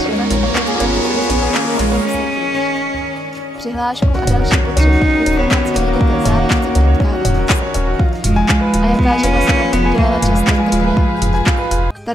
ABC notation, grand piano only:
X:1
M:4/4
L:1/16
Q:1/4=121
K:Ebm
V:1 name="Grand piano"
D B D d D A D B D d D A D B D d | z16 | D G D B D d D G D B D d D G D B | D d D G D B D d D G D B D d D G |
F f F a F c F f F a F c F f F a | F c F f F a F c F f F a F c F f |]